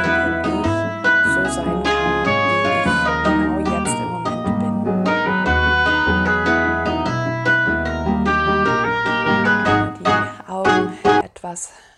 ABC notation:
X:1
M:4/4
L:1/8
Q:1/4=150
K:G#m
V:1 name="Trumpet"
E2 z6 | z G2 c3 B A- | A z6 z | z A B B4 G- |
G2 z6 | z =G3 A2 A ^G | G z G z2 G z G |]
V:2 name="Cuban tres"
B,2 D E2 B2 G- | G ^E2 G2 E2 d | D2 =G A2 d2 z | z D2 F2 D2 B |
B,2 D E2 B2 A- | A =G2 A2 G2 B | [DFG] z [DFG] z2 [DFG] z [DFG] |]
V:3 name="Nylon-string guitar"
[B,,D,G,B,E] [G,B,E] [B,,D,G,B,E] [G,B,E] z [G,B,E] [B,,G,B,E]2 | [C,^E,G,D^E] [G,DE] [C,E,G,DE] [G,DE] z [G,DE] [C,E,G,DE]2 | [D,=G,A,D=G] [A,DG] [D,G,A,DG] [A,DG] z [A,DG] [D,G,A,DG]2 | [D,F,B,DG] [B,DG] [D,F,B,DG] [B,DG] z [B,DG] [D,F,B,DG]2 |
[B,,D,G,B,E] [G,B,E] [B,,D,G,B,E] [G,B,E] z [G,B,E] [B,,G,B,E]2 | [D,=G,A,D=G] [A,DG] [D,G,A,DG] [A,DG] z [A,DG] [D,G,A,DG]2 | [G,B,D] z [G,B,D] z2 [G,B,D] z [G,B,D] |]
V:4 name="Upright bass" clef=bass
E,,3 G,,3 C,,2- | C,,3 G,,,3 D,,2- | D,,3 A,,,3 G,,,2- | G,,,3 D,,3 E,,2- |
E,,3 B,,,3 D,,2- | D,,3 A,,,3 G,,,2 | G,,, z G,,, z2 G,,, z G,,, |]